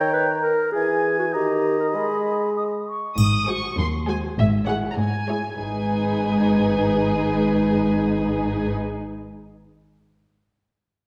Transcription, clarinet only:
0, 0, Header, 1, 2, 480
1, 0, Start_track
1, 0, Key_signature, 5, "minor"
1, 0, Tempo, 601805
1, 594, Time_signature, 2, 2, 24, 8
1, 8821, End_track
2, 0, Start_track
2, 0, Title_t, "Clarinet"
2, 0, Program_c, 0, 71
2, 0, Note_on_c, 0, 73, 73
2, 102, Note_off_c, 0, 73, 0
2, 107, Note_on_c, 0, 71, 68
2, 217, Note_off_c, 0, 71, 0
2, 339, Note_on_c, 0, 70, 79
2, 570, Note_off_c, 0, 70, 0
2, 575, Note_on_c, 0, 68, 64
2, 936, Note_off_c, 0, 68, 0
2, 950, Note_on_c, 0, 66, 57
2, 1005, Note_off_c, 0, 66, 0
2, 1070, Note_on_c, 0, 67, 56
2, 1428, Note_off_c, 0, 67, 0
2, 1438, Note_on_c, 0, 70, 54
2, 1493, Note_off_c, 0, 70, 0
2, 1559, Note_on_c, 0, 68, 49
2, 2038, Note_off_c, 0, 68, 0
2, 8821, End_track
0, 0, End_of_file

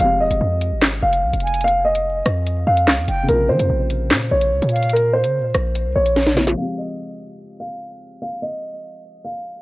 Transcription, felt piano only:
0, 0, Header, 1, 2, 480
1, 0, Start_track
1, 0, Time_signature, 4, 2, 24, 8
1, 0, Key_signature, -4, "minor"
1, 0, Tempo, 410959
1, 11226, End_track
2, 0, Start_track
2, 0, Title_t, "Felt piano"
2, 0, Program_c, 0, 0
2, 0, Control_c, 0, 64, 127
2, 0, Note_on_c, 0, 53, 69
2, 0, Note_on_c, 0, 56, 65
2, 11, Control_c, 0, 64, 0
2, 18, Note_on_c, 0, 60, 65
2, 56, Note_on_c, 0, 67, 76
2, 240, Control_c, 0, 64, 127
2, 3763, Note_off_c, 0, 53, 0
2, 3774, Note_on_c, 0, 49, 73
2, 3782, Note_off_c, 0, 56, 0
2, 3801, Note_off_c, 0, 60, 0
2, 3812, Note_on_c, 0, 58, 61
2, 3820, Note_off_c, 0, 67, 0
2, 3850, Note_on_c, 0, 48, 63
2, 3852, Control_c, 0, 64, 0
2, 3888, Note_on_c, 0, 65, 74
2, 4020, Control_c, 0, 64, 127
2, 7359, Note_off_c, 0, 49, 0
2, 7378, Note_off_c, 0, 58, 0
2, 7397, Note_off_c, 0, 48, 0
2, 7406, Note_on_c, 0, 49, 49
2, 7416, Note_off_c, 0, 65, 0
2, 7425, Note_on_c, 0, 58, 48
2, 7445, Note_on_c, 0, 60, 51
2, 7463, Note_on_c, 0, 65, 57
2, 7619, Note_on_c, 0, 53, 63
2, 7657, Note_on_c, 0, 56, 59
2, 7662, Note_off_c, 0, 49, 0
2, 7671, Note_off_c, 0, 58, 0
2, 7677, Note_off_c, 0, 60, 0
2, 7690, Note_off_c, 0, 65, 0
2, 7695, Control_c, 0, 64, 0
2, 7695, Note_on_c, 0, 60, 56
2, 7733, Note_on_c, 0, 67, 74
2, 7880, Control_c, 0, 64, 127
2, 11226, Note_off_c, 0, 53, 0
2, 11226, Note_off_c, 0, 56, 0
2, 11226, Note_off_c, 0, 60, 0
2, 11226, Note_off_c, 0, 67, 0
2, 11226, End_track
0, 0, End_of_file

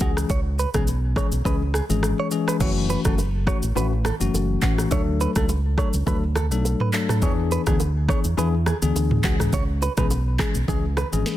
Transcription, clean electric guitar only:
0, 0, Header, 1, 2, 480
1, 0, Start_track
1, 0, Key_signature, 3, "minor"
1, 0, Tempo, 576923
1, 249, Time_signature, 4, 2, 24, 8
1, 9457, End_track
2, 0, Start_track
2, 0, Title_t, "Clean electric guitar"
2, 0, Program_c, 0, 27
2, 13, Note_on_c, 0, 66, 72
2, 88, Note_off_c, 0, 66, 0
2, 253, Note_on_c, 0, 73, 81
2, 328, Note_off_c, 0, 73, 0
2, 494, Note_on_c, 0, 71, 75
2, 569, Note_off_c, 0, 71, 0
2, 627, Note_on_c, 0, 68, 72
2, 688, Note_off_c, 0, 68, 0
2, 976, Note_on_c, 0, 73, 75
2, 1050, Note_off_c, 0, 73, 0
2, 1214, Note_on_c, 0, 71, 88
2, 1289, Note_off_c, 0, 71, 0
2, 1455, Note_on_c, 0, 68, 73
2, 1530, Note_off_c, 0, 68, 0
2, 1827, Note_on_c, 0, 73, 71
2, 1888, Note_off_c, 0, 73, 0
2, 2067, Note_on_c, 0, 71, 74
2, 2128, Note_off_c, 0, 71, 0
2, 2174, Note_on_c, 0, 73, 72
2, 2249, Note_off_c, 0, 73, 0
2, 2413, Note_on_c, 0, 71, 75
2, 2489, Note_off_c, 0, 71, 0
2, 2546, Note_on_c, 0, 69, 77
2, 2607, Note_off_c, 0, 69, 0
2, 2894, Note_on_c, 0, 73, 78
2, 2969, Note_off_c, 0, 73, 0
2, 3134, Note_on_c, 0, 71, 80
2, 3209, Note_off_c, 0, 71, 0
2, 3375, Note_on_c, 0, 69, 79
2, 3450, Note_off_c, 0, 69, 0
2, 3854, Note_on_c, 0, 66, 74
2, 3929, Note_off_c, 0, 66, 0
2, 4095, Note_on_c, 0, 73, 83
2, 4170, Note_off_c, 0, 73, 0
2, 4334, Note_on_c, 0, 71, 73
2, 4409, Note_off_c, 0, 71, 0
2, 4465, Note_on_c, 0, 69, 75
2, 4527, Note_off_c, 0, 69, 0
2, 4814, Note_on_c, 0, 73, 77
2, 4889, Note_off_c, 0, 73, 0
2, 5055, Note_on_c, 0, 71, 89
2, 5130, Note_off_c, 0, 71, 0
2, 5295, Note_on_c, 0, 69, 79
2, 5370, Note_off_c, 0, 69, 0
2, 5667, Note_on_c, 0, 71, 72
2, 5728, Note_off_c, 0, 71, 0
2, 5908, Note_on_c, 0, 69, 80
2, 5969, Note_off_c, 0, 69, 0
2, 6016, Note_on_c, 0, 73, 78
2, 6091, Note_off_c, 0, 73, 0
2, 6256, Note_on_c, 0, 71, 78
2, 6331, Note_off_c, 0, 71, 0
2, 6388, Note_on_c, 0, 68, 78
2, 6449, Note_off_c, 0, 68, 0
2, 6737, Note_on_c, 0, 73, 80
2, 6811, Note_off_c, 0, 73, 0
2, 6976, Note_on_c, 0, 71, 83
2, 7051, Note_off_c, 0, 71, 0
2, 7217, Note_on_c, 0, 68, 76
2, 7291, Note_off_c, 0, 68, 0
2, 7697, Note_on_c, 0, 66, 81
2, 7771, Note_off_c, 0, 66, 0
2, 7936, Note_on_c, 0, 73, 81
2, 8010, Note_off_c, 0, 73, 0
2, 8175, Note_on_c, 0, 71, 76
2, 8250, Note_off_c, 0, 71, 0
2, 8308, Note_on_c, 0, 71, 79
2, 8368, Note_off_c, 0, 71, 0
2, 8654, Note_on_c, 0, 68, 77
2, 8729, Note_off_c, 0, 68, 0
2, 8894, Note_on_c, 0, 68, 92
2, 8969, Note_off_c, 0, 68, 0
2, 9134, Note_on_c, 0, 71, 80
2, 9209, Note_off_c, 0, 71, 0
2, 9457, End_track
0, 0, End_of_file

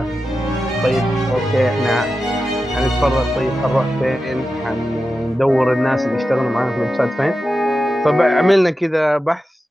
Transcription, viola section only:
0, 0, Header, 1, 2, 480
1, 0, Start_track
1, 0, Key_signature, 5, "minor"
1, 0, Tempo, 436999
1, 62, Time_signature, 6, 3, 24, 8
1, 2942, Tempo, 465477
1, 5822, Tempo, 434153
1, 9189, End_track
2, 0, Start_track
2, 0, Title_t, "Viola section"
2, 0, Program_c, 0, 48
2, 287, Note_on_c, 0, 55, 51
2, 288, Note_on_c, 0, 61, 50
2, 994, Note_off_c, 0, 55, 0
2, 994, Note_off_c, 0, 61, 0
2, 1007, Note_on_c, 0, 55, 50
2, 1008, Note_on_c, 0, 61, 54
2, 1482, Note_off_c, 0, 55, 0
2, 1482, Note_off_c, 0, 61, 0
2, 1482, Note_on_c, 0, 59, 44
2, 1487, Note_on_c, 0, 51, 39
2, 1718, Note_off_c, 0, 59, 0
2, 1720, Note_off_c, 0, 51, 0
2, 1731, Note_on_c, 0, 59, 49
2, 1734, Note_on_c, 0, 51, 53
2, 2441, Note_off_c, 0, 59, 0
2, 2442, Note_off_c, 0, 51, 0
2, 2453, Note_on_c, 0, 59, 49
2, 2456, Note_on_c, 0, 51, 51
2, 2924, Note_off_c, 0, 59, 0
2, 2929, Note_off_c, 0, 51, 0
2, 2937, Note_on_c, 0, 59, 46
2, 2942, Note_on_c, 0, 51, 45
2, 3601, Note_off_c, 0, 59, 0
2, 3603, Note_off_c, 0, 51, 0
2, 3648, Note_on_c, 0, 52, 51
2, 3651, Note_on_c, 0, 56, 51
2, 4363, Note_off_c, 0, 56, 0
2, 4375, Note_on_c, 0, 51, 38
2, 4376, Note_off_c, 0, 52, 0
2, 4380, Note_on_c, 0, 55, 40
2, 5608, Note_off_c, 0, 51, 0
2, 5610, Note_off_c, 0, 55, 0
2, 9189, End_track
0, 0, End_of_file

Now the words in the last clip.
طيب okay إحنا حنتفرغ طيب حنروح فين؟ حندور الناس اللي اشتغلوا معانا في ال website فين؟ فعملنا كذا بحث